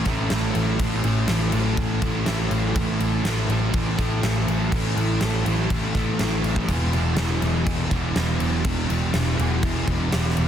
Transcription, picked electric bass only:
0.06 A1
0.31 A1
0.56 A1
0.79 A1
1.04 A1
1.29 A1
1.53 A1
1.77 A1
2.02 A1
2.27 A1
2.51 A1
2.76 A1
2.99 A1
3.24 A1
3.49 A1
3.74 A1
3.99 A1
4.23 A1
4.47 A1
4.72 A1
4.97 A1
5.21 A1
5.46 A1
5.70 A1
5.95 A1
6.20 A1
6.43 A1
6.68 E1
6.92 E1
7.17 E1
7.42 E1
7.67 E1
7.91 E1
8.16 E1
8.40 E1
8.64 E1
8.90 E1
9.14 E1
9.39 E1
9.63 E1
9.88 E1
10.13 E1
10.38 E1

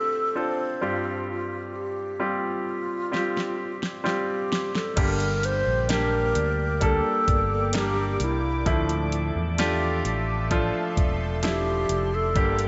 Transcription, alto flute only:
Already playing: A4
0.37 C5
0.83 F4
1.30 F4
1.76 G4
2.23 F4
4.06 G4
4.76 A4
5.00 A#4
5.45 C5
5.92 A#4
6.85 A4
7.77 G4
8.23 E4
11.45 G4
12.15 A4

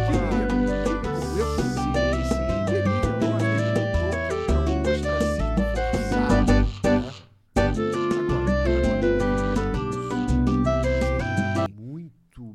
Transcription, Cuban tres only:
Already playing: F#4
0.31 B3
0.50 B3
0.86 D4
1.04 B3
1.41 D4
1.59 B3
1.77 G4
2.13 E5
2.49 C5
2.85 G4
3.22 E4
3.40 E4
3.76 G4
3.94 E4
4.30 G4
4.49 E4
4.67 F#4
5.03 D5
5.39 A4
5.76 F#4
6.12 B3
6.30 B3 D4 G4
6.48 B3 D4 G4
6.84 B3 D4 G4
7.57 B3 D4 G4
7.93 D4
8.11 A4
8.29 D4
8.65 A3
8.84 C4
9.20 G3
9.56 B3
9.74 D4
10.10 B3
10.47 G4
10.83 E4
11.01 G4
11.19 E4
11.56 G3

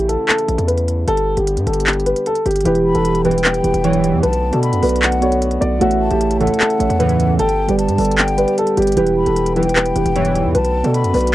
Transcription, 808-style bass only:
Already playing: A1
0.48 A1
0.58 E2
1.08 G1
1.37 G1
1.57 G2
1.67 G1
2.46 G1
2.65 E1
2.95 E1
3.64 E1
3.74 E1
4.13 E2
4.23 B1
4.53 B2
4.73 F#2
4.83 B1
5.61 B1
5.81 A1
6.11 A1
6.80 A1
6.90 E2
7.39 G1
7.69 G1
7.88 G2
7.98 G1
8.77 G1
8.97 E1
9.27 E1
9.96 E1
10.06 E1
10.45 E2
10.55 B1
10.84 B2
11.04 F#2
11.14 B1

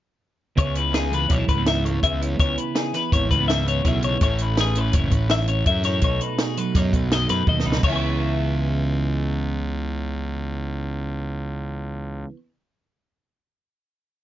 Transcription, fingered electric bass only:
0.58 C#2
1.30 B1
1.48 C#2
2.03 C#2
2.39 C#2
3.12 G#1
3.31 C#2
3.85 B1
4.21 A1
4.93 F#1
5.12 A1
5.66 F#2
6.02 B1
6.75 F#2
6.93 B1
7.30 F#2
7.47 D#2
7.66 C#2
7.83 C#2

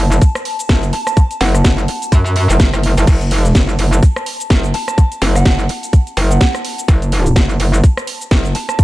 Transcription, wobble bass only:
Already playing: F#1
0.69 F#1
1.41 F#1
1.64 F#1
2.12 F#2
2.50 F#1
2.74 F#1
2.97 F#1
3.07 F#1
3.55 F#1
3.79 F#1
4.50 F#1
5.22 F#1
5.45 F#1
6.17 F#1
6.88 F#1
7.36 F#1
7.60 F#1
8.31 F#1

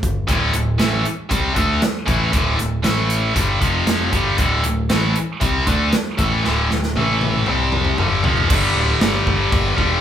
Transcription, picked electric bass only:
0.03 G1
0.29 D1
0.53 D1
0.79 A1
1.06 muted picked electric bass stroke
1.31 C2
1.57 D2
2.07 A1
2.33 D1
2.59 D1
2.84 A1
3.36 G1
3.62 F1
4.12 G1
4.38 D1
4.64 D1
4.91 A1
5.17 muted picked electric bass stroke
5.42 C2
5.67 D2
6.19 A1
6.45 D1
6.71 D1
6.96 A1
7.48 C2
7.98 G1
8.24 F1
8.50 G1
8.75 D1
9.00 G1
9.27 G1
9.52 G1
9.78 E1

